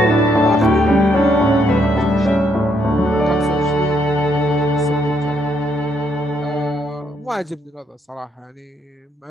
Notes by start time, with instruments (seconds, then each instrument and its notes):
Already playing: grand piano D2 A2 F#3 D4, violin B4 A5
0.08 grand piano D4, cello E4, violin A4
0.34 grand piano A2, cello D4
0.60 grand piano D2, cello E4, violin G4 G5
0.86 grand piano G3, cello C#4
1.12 grand piano C#4, cello D4, violin A4 F#5
1.40 grand piano A2, cello C#4
1.68 grand piano D2, cello G3, violin B4 E5
1.96 grand piano G3, violin A4
2.25 grand piano C#4, violin G4 E5
2.54 grand piano A2
2.84 grand piano D2, cello D3, violin A4 F#5
2.92 grand piano D3
2.98 grand piano F#3
3.06 grand piano D4
3.12 grand piano A4
3.20 grand piano D5